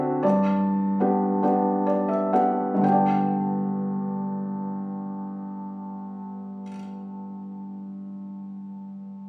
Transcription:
Already playing: D3 C4 D4 F#4 E5
0.23 G2 D5
1.00 B3 D4 G4
1.43 B3 D4 G4
1.87 D5
2.09 E5
2.33 B3 D4 G4 F#5
2.75 G2 D3
2.81 B3 G5
2.85 D4 G4
2.92 D5

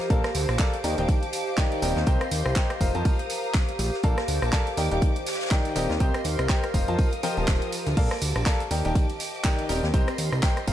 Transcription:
Already playing: G4 A#4 C5 F5
0.00 tambourine
0.10 A#1 A#3 A4 A#4 D5 F5 A5 D6, kick, closed hi-hat, tambourine
0.24 cross-stick, snare, closed hi-hat, tambourine
0.35 D2, closed hi-hat, open hi-hat, tambourine
0.45 A5
0.49 A#1, cross-stick, closed hi-hat, tambourine
0.59 A4 A#4 D5 F5 A5, kick, snare, clap, closed hi-hat, tambourine
0.73 closed hi-hat, tambourine
0.84 D#2 D#3 G4 A#4 D5 D#5 G5, closed hi-hat, open hi-hat, tambourine
0.98 D#1 D#3 G4 A#4 D5 D#5 G5, closed hi-hat, tambourine
1.08 kick, closed hi-hat, tambourine
1.23 closed hi-hat, tambourine
1.32 closed hi-hat, open hi-hat, tambourine
1.47 tambourine
1.57 D#3 G4 A#4 D5 D#5 G5, kick, snare, clap, closed hi-hat, tambourine
1.72 closed hi-hat, tambourine
1.82 D#1 C4 G4 A#4 D5 D#5 G5, snare, closed hi-hat, open hi-hat, tambourine
1.96 D#2, snare, tambourine
2.06 C2 C4 G4 A#4 C5 D#5 G5 C6, kick, closed hi-hat, tambourine
2.21 cross-stick, closed hi-hat, tambourine
2.31 D#2, closed hi-hat, open hi-hat, tambourine
2.41 A#5
2.46 C2, cross-stick, tambourine
2.56 G4 A#4 C5 D#5 G5, kick, snare, clap, closed hi-hat, tambourine
2.70 cross-stick, closed hi-hat, tambourine
2.81 F1 F3 F4 A#4 C5 D#5 F5 D#6, kick, closed hi-hat, open hi-hat, tambourine
2.95 F2 F3 F4 A#4 C5 D#5 A5, closed hi-hat, tambourine
3.05 kick, closed hi-hat, open hi-hat, tambourine
3.19 closed hi-hat, tambourine
3.30 closed hi-hat, open hi-hat, tambourine
3.44 tambourine
3.54 kick, snare, clap, closed hi-hat, tambourine
3.69 closed hi-hat, tambourine
3.79 A#1, closed hi-hat, open hi-hat, tambourine
3.94 snare, tambourine
4.03 A#1 A#3 A4 A#4 D5 F5 A5 D6, kick, closed hi-hat, tambourine
4.17 cross-stick, snare, closed hi-hat, tambourine
4.28 D2, closed hi-hat, open hi-hat, tambourine
4.42 A#1, cross-stick, closed hi-hat, tambourine
4.53 A4 A#4 D5 F5 A5, kick, snare, clap, closed hi-hat, tambourine
4.67 closed hi-hat, tambourine
4.77 D#2 D#3 G4 A#4 D5 D#5 G5, closed hi-hat, open hi-hat, tambourine
4.91 D#1 D#3 G4 A#4 D5 D#5 G5, closed hi-hat, tambourine
5.02 kick, closed hi-hat, tambourine
5.16 closed hi-hat, tambourine
5.26 snare, closed hi-hat, open hi-hat, tambourine
5.33 A#4, snare, closed hi-hat
5.40 snare, closed hi-hat, tambourine
5.45 snare, closed hi-hat
5.51 D#3 G4 A#4 D5 D#5 G5, kick, snare, clap, closed hi-hat, tambourine
5.65 closed hi-hat, tambourine
5.75 D#1 C4 G4 A#4 D5 D#5 G5, snare, closed hi-hat, open hi-hat, tambourine
5.90 D#2, snare, tambourine
6.00 C2 C4 G4 A#4 C5 D#5 G5 C6, kick, closed hi-hat, tambourine
6.14 cross-stick, closed hi-hat, tambourine
6.24 D#2, closed hi-hat, open hi-hat, tambourine
6.39 C2, cross-stick, closed hi-hat, tambourine
6.49 G4 A#4 C5 D#5 G5, kick, snare, clap, closed hi-hat, tambourine
6.64 cross-stick, closed hi-hat, tambourine
6.74 F1 F3 F4 A#4 C5 D#5 F5 D#6, kick, closed hi-hat, open hi-hat, tambourine
6.88 F2 F3 F4 A#4 C5 D#5 A5, closed hi-hat, tambourine
6.98 kick, closed hi-hat, open hi-hat, tambourine
7.12 closed hi-hat, tambourine
7.23 F3 F4 A#4 C5 D#5 G5, closed hi-hat, open hi-hat, tambourine
7.37 D#1 F3 F4 A#4 C5 D#5 A5, tambourine
7.48 D#1, kick, snare, clap, closed hi-hat, tambourine
7.62 closed hi-hat, tambourine
7.72 closed hi-hat, open hi-hat, tambourine
7.86 D2, snare, closed hi-hat, tambourine
7.97 A#1 A#3 A4 A#4 D5 F5 A5 D6, kick, closed hi-hat, crash, tambourine
8.11 cross-stick, snare, closed hi-hat, tambourine
8.22 D2, closed hi-hat, open hi-hat, tambourine
8.32 A5, closed hi-hat, tambourine
8.36 A#1, cross-stick
8.46 A4 A#4 D5 F5 A5, kick, snare, clap, closed hi-hat, tambourine
8.60 closed hi-hat, tambourine
8.71 D#2 D#3 G4 A#4 D5 D#5 G5 D6, closed hi-hat, open hi-hat, tambourine
8.85 D#1 D#3 G4 A#4 D5 D#5 G5, closed hi-hat, tambourine
8.95 kick, closed hi-hat, tambourine
9.10 closed hi-hat, tambourine
9.20 closed hi-hat, open hi-hat, tambourine
9.35 tambourine
9.44 D#3 G4 A#4 D5 D#5 G5, kick, snare, clap, closed hi-hat, tambourine
9.59 closed hi-hat, tambourine
9.69 D#1 C4 G4 A#4 D5 D#5 G5, snare, closed hi-hat, open hi-hat, tambourine
9.83 D#2, snare, tambourine
9.94 C2 C4 G4 A#4 C5 D#5 G5 C6, kick, closed hi-hat, tambourine
10.08 cross-stick, closed hi-hat, tambourine
10.18 D#2, closed hi-hat, open hi-hat, tambourine
10.28 A#5
10.32 C2, cross-stick, tambourine
10.42 G4 A#4 C5 D#5 G5, kick, snare, clap, closed hi-hat, tambourine
10.57 cross-stick, closed hi-hat, tambourine
10.67 F1 F3 F4 A#4 C5 D#5 F5 D#6, kick, closed hi-hat, open hi-hat, tambourine

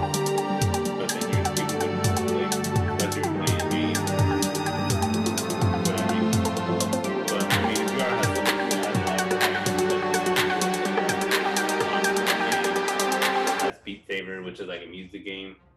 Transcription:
Already playing: D3 A#3 F4 G4 C5 D5 A#5
0.03 G5
0.14 G3 G4, open hi-hat
0.26 G4, closed hi-hat
0.38 G5, closed hi-hat
0.50 G3
0.62 G4, mid tom, open hi-hat
0.74 G5, closed hi-hat
0.85 G3, closed hi-hat
0.98 G4
1.09 A4 G5, open hi-hat
1.21 G3, closed hi-hat
1.33 G2 D3 G3 A3 F#4, closed hi-hat, mid tom
1.38 F#4
1.45 F#5, open hi-hat
1.57 F#3, open hi-hat
1.69 F#4, closed hi-hat
1.81 F#5, closed hi-hat
1.93 F#3
2.04 F#4, mid tom, open hi-hat
2.17 F#5 A5, closed hi-hat
2.28 F#3, closed hi-hat
2.40 F#4
2.52 F#5, open hi-hat
2.64 F#3, closed hi-hat
2.76 F#4, closed hi-hat, mid tom
2.88 F#5
3.00 F#3, open hi-hat
3.12 F#4, closed hi-hat
3.23 D#3 A#3 D#4 G4 G5, closed hi-hat
3.36 G3
3.47 G4, mid tom, open hi-hat
3.52 A#5
3.60 G5 D#6, closed hi-hat
3.71 G3, closed hi-hat
3.83 G4
3.95 D4 G5, open hi-hat
4.07 G3, closed hi-hat
4.19 G4, closed hi-hat, mid tom
4.31 G5
4.42 G3, open hi-hat
4.55 G4, closed hi-hat
4.66 G5, closed hi-hat
4.79 G3
4.90 A3 G4, mid tom, open hi-hat
5.02 G5, closed hi-hat
5.14 F3 G3 C4 A4, closed hi-hat
5.18 F4
5.26 F4, open hi-hat
5.38 F5, open hi-hat
5.50 F3, closed hi-hat
5.61 F4, closed hi-hat, mid tom
5.70 C5 F5
5.85 F3, open hi-hat
5.98 F4 A5, closed hi-hat
6.09 F5, closed hi-hat
6.21 F3
6.33 F5, mid tom, open hi-hat
6.45 A4, closed hi-hat
6.57 A3, closed hi-hat
6.69 F3
6.80 C5, open hi-hat
6.93 C4, closed hi-hat
7.04 G3 D4 G4 A#4, closed hi-hat, riser
7.17 G4 D5
7.21 A#5
7.28 G5, open hi-hat
7.40 G3, closed hi-hat
7.52 G4, clap, closed hi-hat, mid tom
7.64 G5, cross-stick
7.76 G3 G4, open hi-hat
7.88 G4, closed hi-hat
7.99 G3 G4, closed hi-hat
8.12 G4
8.23 G5, mid tom, open hi-hat
8.35 G3, closed hi-hat
8.47 G4, cross-stick, clap, closed hi-hat
8.59 G5
8.71 G3 G4, open hi-hat
8.83 G4, closed hi-hat
8.95 G2 F#3 F#4 A4, closed hi-hat, mid tom
8.99 F#4
9.07 F#4, open hi-hat
9.18 F#5, open hi-hat
9.31 F#3, cross-stick, closed hi-hat
9.42 F#4, clap, closed hi-hat
9.46 A5
9.55 F#5
9.66 F#3 F#4, mid tom, open hi-hat
9.79 F#4, closed hi-hat
9.90 F#3 F#4, closed hi-hat
10.02 F#4
10.14 F#5, cross-stick, open hi-hat
10.26 F#3, closed hi-hat
10.38 F#4, clap, closed hi-hat, mid tom
10.50 F#5
10.61 F#3 F#4, open hi-hat
10.74 F#4, closed hi-hat
10.85 G3 D#4 G4 A#4, closed hi-hat
10.96 G4 D#5 A#5, cross-stick
11.09 G5, mid tom, open hi-hat
11.21 G3, closed hi-hat
11.33 G3 G4, clap, closed hi-hat
11.45 G4
11.57 G5, open hi-hat
11.69 G3, closed hi-hat
11.80 G3 G4, cross-stick, closed hi-hat, mid tom
11.93 G4
12.04 G5, open hi-hat
12.17 G3, closed hi-hat
12.28 G3 G4, clap, closed hi-hat
12.40 G4
12.52 G5, mid tom, open hi-hat
12.64 G3, cross-stick, closed hi-hat
12.75 G2 F3 G3 C4 G4 A4, closed hi-hat
12.83 F4
12.88 G4 A5, open hi-hat
12.99 G3 G4 C5, open hi-hat
13.12 G4, closed hi-hat
13.23 G3 G4, clap, closed hi-hat, mid tom
13.35 G4
13.47 G3 G4, cross-stick, open hi-hat
13.59 G4, closed hi-hat

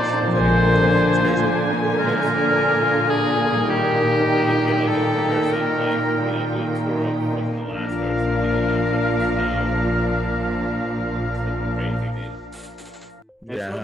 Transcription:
Already playing: A#2 D#3 F3 D#4 A4 D5 A5
0.14 C4
0.22 A#2
0.26 F3
0.31 D4
0.35 A#1 A#2 G#4 C5 G#5
0.40 D3 G#3
0.67 A#3
0.94 D4
1.21 F4
1.46 D4
1.72 A#3
1.98 G#3 A#4
2.25 A#3
2.53 D4
2.82 F4
3.10 D4 G#4
3.39 A#3
3.51 A#2 G3
3.60 D#4
3.64 D#3 G3 G4 G5
3.70 G4
3.95 A#3
4.23 D#4
4.56 A#3
4.88 G3 A4
5.19 A#3
5.52 D#4 A#4
5.86 A#3
6.21 G3
6.57 A#3
6.96 D#4
7.34 A#3
7.69 A#1 A#2 F3 D4 A#4 F5
7.78 A#3
7.85 D4
7.91 F4
7.98 D5

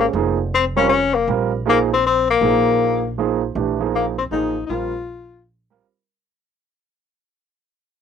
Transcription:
Already playing: G#1 G#3 C#4 G4 C5
0.00 A#3
0.13 F1 F3 A#3 D#4 G#4
0.54 C4
0.76 G3 C4 C#4 F4 A#4
0.89 C#4
1.15 A#3
1.28 A#1 G3 C4 F4 A#4
1.66 F3 A#3 D#4 G#4
1.93 C4
2.06 C4
2.30 A#3
2.41 A#1 F3 A#3 D#4 G#4
3.18 F3 A#3 D#4 G#4
3.55 A#1 E3 A3 D4 G4
3.79 F3 A#3 D#4 G#4
3.95 A#3
4.18 C4
4.31 A1 F3 A#3 D#4 G#4
4.66 A#1 G3 C4 D#4 F4
4.71 F4 A#4
5.70 G3 C4 F4 A#4

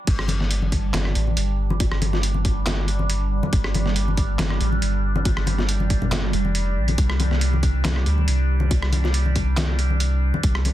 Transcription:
0.07 G1 G3 D4, kick, closed hi-hat, crash
0.19 cross-stick
0.28 closed hi-hat, high conga
0.41 snare
0.51 closed hi-hat
0.62 high conga
0.72 kick, closed hi-hat
0.94 G1, snare, clap, closed hi-hat, high conga
1.05 cross-stick
1.15 A1, closed hi-hat
1.27 high conga
1.37 G1, closed hi-hat
1.70 high conga
1.80 kick, closed hi-hat, high bongo
1.92 G1, cross-stick
2.02 closed hi-hat, high conga
2.13 snare, high bongo
2.23 closed hi-hat
2.34 high conga
2.45 kick, closed hi-hat
2.66 snare, clap, closed hi-hat, high conga
2.88 closed hi-hat
2.99 high conga
3.10 closed hi-hat
3.43 high conga
3.53 G1, kick, closed hi-hat
3.64 cross-stick
3.74 closed hi-hat, high conga
3.86 snare
3.96 closed hi-hat
4.08 high conga
4.17 kick, closed hi-hat
4.39 G1, snare, clap, closed hi-hat, high conga
4.50 cross-stick
4.61 A1, closed hi-hat
4.72 high conga
4.82 G1, closed hi-hat
5.16 high conga
5.25 kick, closed hi-hat, high bongo
5.37 G1, cross-stick
5.47 closed hi-hat, high conga
5.58 snare, high bongo
5.69 closed hi-hat
5.80 high conga
5.90 kick, closed hi-hat
6.02 low conga
6.11 snare, clap, closed hi-hat, high conga
6.33 F1, closed hi-hat
6.45 high conga
6.55 closed hi-hat
6.77 A#1
6.88 closed hi-hat, high conga
6.98 C2, kick, closed hi-hat
7.10 cross-stick
7.20 closed hi-hat, high conga
7.31 snare
7.41 closed hi-hat
7.53 high conga
7.63 kick, closed hi-hat
7.85 C2, snare, clap, closed hi-hat, high conga
7.96 cross-stick
8.06 D2, closed hi-hat
8.18 high conga
8.28 C2, closed hi-hat
8.60 high conga
8.71 kick, closed hi-hat, high bongo
8.82 C2, cross-stick
8.92 closed hi-hat, high conga
9.04 snare, high bongo
9.14 closed hi-hat
9.26 high conga
9.36 kick, closed hi-hat
9.57 snare, clap, closed hi-hat, high conga
9.79 closed hi-hat
9.90 high conga
10.00 closed hi-hat
10.34 high conga
10.43 C2, kick, closed hi-hat
10.55 cross-stick
10.65 closed hi-hat, high conga

